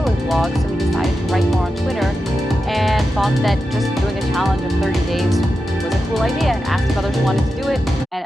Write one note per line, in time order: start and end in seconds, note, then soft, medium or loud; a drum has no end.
0.00 0.52 G3 medium
0.00 0.52 C4 medium
0.00 0.53 D4 medium
0.00 0.53 E4 medium
0.00 0.54 G4 medium
0.00 0.53 A#4 medium
0.00 0.54 A5 medium
0.06 0.29 E3 medium
0.06 0.30 A#3 medium
0.06 0.32 C4 loud
0.06 0.32 G4 medium
0.06 kick loud
0.06 closed hi-hat medium
0.06 shaker medium
0.19 closed hi-hat soft
0.19 shaker soft
0.30 0.41 C2 loud
0.30 0.44 E3 medium
0.30 0.44 A#3 medium
0.30 0.44 C4 medium
0.30 0.42 G4 medium
0.30 closed hi-hat medium
0.30 shaker loud
0.43 0.55 A#3 medium
0.43 0.56 C4 medium
0.43 0.55 G4 medium
0.43 closed hi-hat medium
0.43 shaker soft
0.55 0.75 G1 loud
0.55 0.92 F3 medium
0.55 1.26 G3 medium
0.55 1.26 A#3 medium
0.55 0.93 A#3 medium
0.55 1.26 D4 medium
0.55 0.93 D4 medium
0.55 1.26 F4 medium
0.55 8.06 G4 medium
0.55 0.91 G4 medium
0.55 1.26 A4 medium
0.55 8.06 A5 medium
0.55 kick loud
0.55 closed hi-hat medium
0.55 shaker medium
0.68 closed hi-hat soft
0.80 0.90 D2 medium
0.80 open hi-hat loud
0.80 shaker medium
0.92 1.11 G1 medium
0.92 1.04 A#3 medium
0.92 1.04 D4 medium
0.92 1.04 G4 medium
0.92 closed hi-hat soft
0.92 shaker soft
1.04 1.27 F3 medium
1.04 1.28 A#3 medium
1.04 1.29 D4 loud
1.04 1.30 G4 loud
1.04 kick loud
1.04 snare loud
1.04 closed hi-hat medium
1.17 1.26 G1 medium
1.17 closed hi-hat soft
1.17 shaker soft
1.28 1.43 G2 medium
1.28 1.41 F3 medium
1.28 2.23 G3 medium
1.28 2.23 A#3 medium
1.28 1.42 A#3 medium
1.28 2.23 D4 medium
1.28 1.41 D4 medium
1.28 2.24 F4 medium
1.28 1.39 G4 medium
1.28 2.24 A4 loud
1.28 open hi-hat loud
1.28 shaker medium
1.41 1.50 E2 medium
1.41 1.67 A#3 soft
1.41 1.66 D4 soft
1.41 1.64 G4 medium
1.41 closed hi-hat medium
1.41 shaker soft
1.53 kick loud
1.53 closed hi-hat medium
1.53 shaker soft
1.65 1.75 F2 soft
1.65 1.92 A#3 medium
1.65 1.90 D4 medium
1.65 1.88 G4 medium
1.65 closed hi-hat soft
1.65 shaker soft
1.77 1.87 F2 medium
1.77 open hi-hat loud
1.77 shaker medium
1.89 2.01 A#3 soft
1.89 2.02 D4 soft
1.89 2.01 G4 medium
1.89 closed hi-hat soft
1.89 shaker soft
2.01 2.25 F3 medium
2.01 2.26 A#3 medium
2.01 2.27 D4 loud
2.01 2.27 G4 loud
2.01 kick loud
2.01 snare loud
2.01 closed hi-hat medium
2.15 closed hi-hat soft
2.15 shaker soft
2.25 2.36 C2 loud
2.25 2.39 E3 medium
2.25 2.48 G3 medium
2.25 2.39 A#3 medium
2.25 2.48 C4 medium
2.25 2.39 C4 medium
2.25 2.48 D4 medium
2.25 2.48 E4 medium
2.25 2.37 G4 medium
2.25 2.48 A#4 medium
2.25 open hi-hat loud
2.25 shaker loud
2.38 2.50 A#3 medium
2.38 2.50 C4 medium
2.38 2.50 G4 medium
2.38 closed hi-hat medium
2.38 shaker soft
2.50 2.70 C2 loud
2.50 2.88 E3 medium
2.50 2.58 G3 medium
2.50 2.88 A#3 medium
2.50 2.58 C4 medium
2.50 2.88 C4 loud
2.50 2.58 D4 medium
2.50 2.59 E4 medium
2.50 2.86 G4 medium
2.50 2.59 A#4 loud
2.50 kick loud
2.50 closed hi-hat medium
2.50 shaker soft
2.63 closed hi-hat soft
2.75 2.85 G2 medium
2.75 open hi-hat loud
2.75 shaker medium
2.87 3.06 C2 medium
2.87 2.99 A#3 medium
2.87 2.99 C4 medium
2.87 2.99 G4 medium
2.87 closed hi-hat soft
2.87 shaker soft
2.99 3.22 E3 medium
2.99 3.23 A#3 loud
2.99 3.24 C4 loud
2.99 3.25 G4 loud
2.99 kick loud
2.99 snare loud
2.99 closed hi-hat medium
3.12 3.21 C2 medium
3.12 closed hi-hat soft
3.12 shaker soft
3.23 3.38 C3 medium
3.23 3.36 E3 medium
3.23 4.43 G3 medium
3.23 3.37 A#3 medium
3.23 4.43 C4 medium
3.23 3.37 C4 medium
3.23 4.43 D4 medium
3.23 4.43 E4 medium
3.23 3.35 G4 medium
3.23 4.43 A#4 medium
3.23 open hi-hat loud
3.23 shaker medium
3.36 3.46 A2 medium
3.36 3.62 A#3 soft
3.36 3.61 C4 medium
3.36 3.59 G4 medium
3.36 closed hi-hat medium
3.36 shaker soft
3.48 kick loud
3.48 closed hi-hat medium
3.48 shaker soft
3.60 3.70 A#2 soft
3.60 3.87 A#3 medium
3.60 3.85 C4 medium
3.60 3.83 G4 medium
3.60 closed hi-hat soft
3.60 shaker soft
3.72 3.82 A#2 medium
3.72 open hi-hat loud
3.72 shaker medium
3.84 3.96 A#3 soft
3.84 3.97 C4 soft
3.84 3.96 G4 medium
3.84 closed hi-hat medium
3.84 shaker soft
3.96 4.19 E3 medium
3.96 4.21 A#3 loud
3.96 4.22 C4 medium
3.96 4.22 G4 loud
3.96 kick loud
3.96 snare loud
3.96 closed hi-hat medium
4.10 closed hi-hat soft
4.10 shaker soft
4.21 4.31 C2 loud
4.21 4.34 E3 medium
4.21 4.34 A#3 medium
4.21 4.34 C4 medium
4.21 4.32 G4 medium
4.21 open hi-hat loud
4.21 shaker medium
4.33 4.45 A#3 medium
4.33 4.46 C4 medium
4.33 4.45 G4 medium
4.33 closed hi-hat medium
4.45 4.65 G1 loud
4.45 4.83 F3 medium
4.45 5.16 G3 medium
4.45 5.16 A#3 medium
4.45 4.83 A#3 medium
4.45 5.16 D4 medium
4.45 4.83 D4 medium
4.45 5.16 F4 medium
4.45 4.81 G4 medium
4.45 5.17 A4 medium
4.45 kick loud
4.45 closed hi-hat medium
4.45 shaker soft
4.59 closed hi-hat soft
4.70 4.80 D2 medium
4.70 open hi-hat loud
4.70 shaker medium
4.82 5.01 G1 medium
4.82 4.94 A#3 medium
4.82 4.94 D4 medium
4.82 4.94 G4 medium
4.82 closed hi-hat medium
4.82 shaker soft
4.94 5.17 F3 medium
4.94 5.18 A#3 medium
4.94 5.19 D4 medium
4.94 5.20 G4 medium
4.94 kick loud
4.94 snare loud
4.94 closed hi-hat medium
5.07 5.16 G1 medium
5.07 closed hi-hat soft
5.07 shaker soft
5.17 5.33 G2 medium
5.17 5.56 F3 medium
5.17 6.13 G3 medium
5.17 6.14 A#3 medium
5.17 5.56 A#3 medium
5.17 6.14 D4 medium
5.17 5.56 D4 medium
5.17 6.14 F4 medium
5.17 5.54 G4 medium
5.17 6.14 A4 loud
5.17 open hi-hat loud
5.17 shaker medium
5.32 5.41 E2 medium
5.32 closed hi-hat medium
5.32 shaker soft
5.43 kick loud
5.43 closed hi-hat medium
5.43 shaker soft
5.55 5.65 F2 soft
5.55 5.91 A#3 medium
5.55 5.92 D4 medium
5.55 5.92 G4 medium
5.55 closed hi-hat soft
5.55 shaker soft
5.68 5.78 F2 loud
5.68 open hi-hat loud
5.68 shaker medium
5.80 closed hi-hat medium
5.80 shaker soft
5.92 6.15 F3 medium
5.92 6.16 A#3 medium
5.92 6.17 D4 medium
5.92 6.17 G4 medium
5.92 kick loud
5.92 snare loud
5.92 closed hi-hat medium
6.05 closed hi-hat soft
6.05 shaker soft
6.16 6.26 C2 loud
6.16 6.29 E3 medium
6.16 6.38 G3 medium
6.16 6.30 A#3 medium
6.16 6.38 C4 medium
6.16 6.29 C4 medium
6.16 6.38 D4 medium
6.16 6.38 E4 medium
6.16 6.27 G4 medium
6.16 6.38 A#4 medium
6.16 open hi-hat loud
6.16 shaker medium
6.29 6.40 A#3 medium
6.29 6.41 C4 medium
6.29 6.40 G4 medium
6.29 closed hi-hat medium
6.40 6.60 C2 loud
6.40 6.78 E3 medium
6.40 6.48 G3 medium
6.40 6.78 A#3 medium
6.40 6.49 C4 medium
6.40 6.78 C4 medium
6.40 6.49 D4 medium
6.40 6.49 E4 medium
6.40 6.76 G4 loud
6.40 6.49 A#4 loud
6.40 kick loud
6.40 closed hi-hat medium
6.40 shaker medium
6.54 closed hi-hat soft
6.54 shaker soft
6.64 6.75 G2 medium
6.64 open hi-hat loud
6.64 shaker loud
6.77 6.97 C2 medium
6.77 6.89 A#3 medium
6.77 6.89 C4 medium
6.77 6.89 G4 medium
6.77 closed hi-hat medium
6.77 shaker soft
6.89 7.12 E3 medium
6.89 7.13 A#3 medium
6.89 7.14 C4 loud
6.89 7.15 G4 loud
6.89 kick loud
6.89 snare loud
6.89 closed hi-hat medium
7.02 7.11 C2 medium
7.02 closed hi-hat soft
7.02 shaker soft
7.13 7.28 C3 medium
7.13 7.27 E3 medium
7.13 8.06 G3 medium
7.13 7.27 A#3 medium
7.13 8.06 C4 medium
7.13 7.27 C4 medium
7.13 8.06 D4 medium
7.13 8.06 E4 medium
7.13 7.25 G4 medium
7.13 8.06 A#4 medium
7.13 snare medium
7.13 open hi-hat loud
7.13 shaker medium
7.26 7.36 A2 medium
7.26 7.53 A#3 soft
7.26 7.51 C4 soft
7.26 7.49 G4 medium
7.26 closed hi-hat medium
7.26 shaker soft
7.38 kick loud
7.38 closed hi-hat medium
7.38 shaker soft
7.51 7.77 A#3 medium
7.51 7.76 C4 medium
7.51 7.74 G4 medium
7.51 closed hi-hat soft
7.51 shaker soft
7.63 open hi-hat loud
7.63 shaker medium
7.75 7.86 A#3 soft
7.75 7.87 C4 medium
7.75 7.87 G4 medium
7.75 kick medium
7.75 closed hi-hat medium
7.87 7.98 C3 soft
7.87 8.06 E3 medium
7.87 8.06 A#3 medium
7.87 8.06 C4 loud
7.87 8.06 G4 medium
7.87 kick loud
7.87 snare loud
7.87 closed hi-hat medium
7.87 shaker medium
8.00 8.06 C3 loud
8.00 closed hi-hat soft
8.00 shaker soft